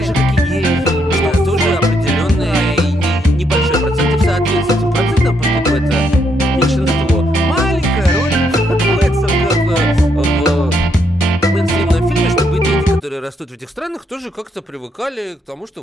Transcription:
Already playing: A#1 E4
0.15 C2 C3 G3 C4 E4 G4, closed hi-hat
0.37 F1 F2 D4, kick, closed hi-hat
0.63 F3 A3 C4 F4, closed hi-hat
0.85 E1 E2 A4, cross-stick, closed hi-hat
1.11 F3 A3 C4 F4 G4, cross-stick, closed hi-hat
1.33 F1 F2, muted clean electric guitar stroke, kick, closed hi-hat
1.58 F3 A3 C4 F4, closed hi-hat
1.82 A1 A2 E4, cross-stick, closed hi-hat
2.07 F1 F2 F3 A3 C4 D4 F4, closed hi-hat
2.29 A#1 A#2, kick, closed hi-hat
2.54 F3 A#3 D4 F4, closed hi-hat
2.77 F2 F3, cross-stick, closed hi-hat
3.02 F3 A#3 D4 F4, closed hi-hat
3.24 D2 D3, muted clean electric guitar stroke, kick, closed hi-hat
3.51 F3 A#3 D4 F4 A#4, closed hi-hat
3.73 C2 C3 A4, muted clean electric guitar stroke, cross-stick, closed hi-hat
3.98 D2 D3 F3 A#3 D4 F4, closed hi-hat
4.21 G1 G2 F4, kick, closed hi-hat
4.46 G3 A#3 D4 G4, closed hi-hat
4.69 A1 A2, cross-stick, closed hi-hat
4.95 G3 A#3 D4 G4, closed hi-hat
5.16 A#1 A#2, muted clean electric guitar stroke, kick, closed hi-hat
5.21 F4
5.43 G3 A#3 D4 E4 G4, closed hi-hat
5.65 D2 D3 D4, cross-stick, closed hi-hat
5.91 G3 A#3 D4 G4, open hi-hat
6.13 C2 C3 C4, kick, closed hi-hat
6.40 G3 C4 E4 G4, closed hi-hat
6.61 D2 D3, cross-stick, closed hi-hat
6.87 G3 C4 E4 G4, cross-stick, closed hi-hat
7.09 E2 E3, muted clean electric guitar stroke, kick, closed hi-hat
7.35 G3 C4 E4 G4, closed hi-hat
7.57 C2 C3, cross-stick, closed hi-hat
7.83 C2 C3 G3 C4 E4 G4, closed hi-hat
8.05 F1 D4, kick, crash
8.31 F3 A3 C4 F4, closed hi-hat
8.35 C4
8.53 A1, cross-stick, closed hi-hat
8.58 A4
8.79 F3 A3 C4 F4, closed hi-hat
8.84 G4
9.01 C2, muted clean electric guitar stroke, kick, closed hi-hat
9.28 F3 A3 C4 F4, closed hi-hat
9.33 F4
9.50 A1, cross-stick, closed hi-hat
9.55 E4
9.76 A1 F3 A3 C4 F4, closed hi-hat
9.80 D4
9.98 D2, kick, closed hi-hat
10.23 F3 A3 D4 F4, closed hi-hat
10.45 E2, cross-stick, closed hi-hat
10.72 F3 A3 D4 F4, closed hi-hat
10.93 F2, muted clean electric guitar stroke, kick, closed hi-hat
11.20 F3 A3 D4 F4, closed hi-hat
11.42 G2 E4, cross-stick, closed hi-hat
11.68 F1 F3 A3 D4 F4, closed hi-hat
11.90 A#1 F4, kick, closed hi-hat
12.16 F3 A#3 D4 F4, closed hi-hat
12.36 D2 A4, cross-stick, closed hi-hat
12.62 F3 A#3 G4, closed hi-hat
12.66 D4 F4
12.86 E2, muted clean electric guitar stroke, kick, closed hi-hat

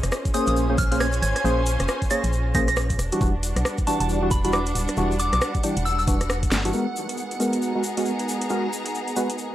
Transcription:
Already playing: C#4 F4 G#4 C5 D#5
0.00 F1 C5, cross-stick, closed hi-hat, shaker
0.12 cross-stick, shaker
0.25 kick, closed hi-hat, shaker
0.34 A#3 C#4 G#4 C5 D#6, closed hi-hat, shaker
0.47 A#1 D#6, closed hi-hat, shaker
0.56 shaker
0.62 G#5
0.70 A#3 C#4 G#4 C5
0.78 A#1 F6, kick, closed hi-hat, shaker
0.91 A#3 C#4 G#4 C5 F6, closed hi-hat, shaker
1.00 G#6, cross-stick, shaker
1.12 closed hi-hat, shaker
1.22 G#1 G#6, closed hi-hat, shaker
1.36 G#6, cross-stick, closed hi-hat, shaker
1.44 A#1 A#3 C#4 G#4 C5, shaker
1.66 closed hi-hat, shaker
1.80 F1, cross-stick, closed hi-hat, shaker
1.88 cross-stick, shaker
2.02 kick, closed hi-hat, shaker
2.10 A#3 C#4 G#4 C#5 A#6, closed hi-hat, shaker
2.24 A#1, closed hi-hat, shaker
2.33 shaker
2.55 A#1 A#3 C#4 G#4 C5 A#6, kick, closed hi-hat, shaker
2.68 A#6, cross-stick, closed hi-hat, shaker
2.76 cross-stick, shaker
2.90 kick, closed hi-hat, shaker
2.99 E1 G3 D4 F#4 B4, cross-stick, closed hi-hat, shaker
3.12 E3 G3 D4 F#4, closed hi-hat, shaker
3.21 E1 E3 G3 D4 F#4, kick, shaker
3.34 G3
3.43 F#5, closed hi-hat, shaker
3.56 B1, cross-stick, closed hi-hat, shaker
3.65 cross-stick, shaker
3.78 kick, closed hi-hat, shaker
3.87 E3 G3 D4 F#4 A5, closed hi-hat, shaker
4.00 E1 A5, closed hi-hat, shaker
4.09 shaker
4.22 E3 G3 D4 F#4
4.31 E1 B5, kick, closed hi-hat, shaker
4.44 E3 G3 D4 F#4 B5, closed hi-hat, shaker
4.53 D6, cross-stick, shaker
4.66 closed hi-hat, shaker
4.75 D1, closed hi-hat, shaker
4.88 cross-stick, closed hi-hat, shaker
4.97 E1 E3 G3 D4 F#4, shaker
5.12 shaker
5.19 D6, closed hi-hat, shaker
5.33 B1 D6, cross-stick, closed hi-hat, shaker
5.41 cross-stick, shaker
5.55 kick, closed hi-hat, shaker
5.63 E3 G3 D4 G4, closed hi-hat, shaker
5.77 E1, closed hi-hat, shaker
5.85 E6, shaker
5.99 E6, shaker
6.08 E1 E3 G3 D4 F#4, kick, closed hi-hat, shaker
6.21 cross-stick, closed hi-hat, shaker
6.30 cross-stick, shaker
6.43 kick, closed hi-hat, shaker
6.52 G1, snare, closed hi-hat, shaker
6.65 E3 G3 D4 F#4, closed hi-hat, shaker
6.73 G#3 B3 D#4 F#4 A#4, shaker
6.96 shaker
7.04 G#4
7.09 closed hi-hat, shaker
7.17 shaker
7.31 closed hi-hat, shaker
7.40 G#3 B3 F#4 A#4, closed hi-hat, shaker
7.48 A#5
7.53 closed hi-hat, shaker
7.62 shaker
7.75 G#3 B3 F#4 A#4
7.83 shaker
7.97 G#3 B3 F#4 A#4, closed hi-hat, shaker
8.05 shaker
8.19 closed hi-hat, shaker
8.29 shaker
8.41 closed hi-hat, shaker
8.50 G#3 B3 F#4 A#4, shaker
8.73 shaker
8.86 closed hi-hat, shaker
8.95 shaker
9.08 closed hi-hat, shaker
9.16 G#3 B3 F#4 B4, closed hi-hat, shaker
9.30 closed hi-hat, shaker
9.38 shaker

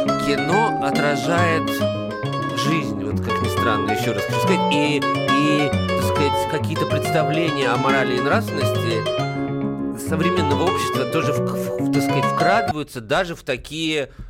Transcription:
Already playing: C#4 E4 G#4
0.05 C#3 G#3 E5
0.21 C#4 E4 G#4
0.36 C#4 E4 G#4 F#5
0.50 D#3 G5
0.65 C#4 D#4 G4
0.79 C#4 D#4 G4
0.92 D#3 A#3 F5
1.09 C#4 D#4 G4
1.22 C#4 D#4 G4 D#5
1.36 G#2 G#3 C#5
1.51 C#4 E4 G#4
1.64 C#4 E4 G#4 C#5
1.80 G#2 G#3 D#5
1.94 D#4 G#4 C5
2.08 D#4 G#4 C5
2.22 C#3 C#5
2.32 C#5
2.38 C#4 D#4 E4
2.42 C#5
2.49 C#4 D#4 E4 C#5
2.57 C#5
2.65 C#3 G#3 C#5
2.71 C#5
2.81 C#4 D#4 E4
2.96 C#4 D#4 E4
3.11 F#2 F#3
3.27 F#4 G#4 A4 C#5
3.41 F#2 F#4 G#4 A4 D5
3.57 F#2 C#3 C#5
3.73 F#4 G#4 A4
3.87 F#4 G#4 A4 F#5
3.99 B2 B3
4.03 D5
4.16 A4 B4 C#5 D5
4.28 B2 A4 B4 D5
4.33 B4
4.42 B2 F#3
4.47 A4
4.58 A4 B4 D5
4.72 A4 B4 D5
4.85 C#3 C#4
5.01 F#4 G#4 C#5
5.15 C#3 F#4 G#4 C#5 D5
5.28 C#3 G#3 C#5
5.43 F#4 G#4 C#5
5.58 F#4 G#4 C#5 F#5
5.72 F#2 F#3 D5
5.88 F#4 A4 C#5
6.01 F#2 F#4 A4 B4 C#5
6.15 F#2 C#3 A4
6.32 F#4 A4 C#5
6.46 F#4 A4 C#5
6.60 G#2 G#3
6.76 F#4 G#4 C5
6.90 G#2 F#4 G#4 C5 D#5
7.03 G#2 D#3 F5
7.20 F#4 G#4 C5
7.33 F#4 G#4 C5 D#5
7.46 C#3 C#5
7.62 C#4 F4 G#4 B4
7.75 C#3 C#4 F4 G#4 A4
7.88 C#3 G#3 G#4
8.04 C#4 F4 G#4
8.17 C#4 F4 G#4 C#5
8.32 G#2 G#3
8.48 F#4 G#4 C5
8.61 G#2 F#4 G#4 C5 D#5
8.74 G#2 D#3 C#5
8.90 F#4 G#4 C5
9.05 F#4 G#4 C5 D#5
9.18 C#3 F5
9.35 C#4 F4 G#4
9.48 C#3 C#4 F4 G#4
9.62 C#3 G#3
9.78 C#4 F4 G#4
9.93 C#4 F4 G#4
10.07 F#2 F#3
10.23 F#4 G#4 A4 C#5
10.37 F#2 F#4 G#4 A4
10.51 F#2 C#3 B4
10.67 F#4 G#4 A4 C#5
10.80 F#4 G#4 A4
10.94 B2 B3 D5
11.10 F#4 B4 D5
11.23 B2 F#4 B4 D5
11.36 B2 F#3
11.52 F#4 B4 D5
11.65 F#4 B4 D5
11.79 C#3 C#4
11.94 G#4 C#5 F5
12.09 C#3 G#4 B4 C#5 F5
12.22 C#3 G#3 C#5
12.38 G#4 C#5 F5
12.53 G#4 C#5 F5
12.66 G#2 G#3 F#5

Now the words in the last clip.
кино отражает жизнь, вот как ни странно, еще раз хочу сказать, и, и так сказать, какие-то представления о морали и нравственности современного общества тоже, в, в, так сказать, вкрадываются даже в такие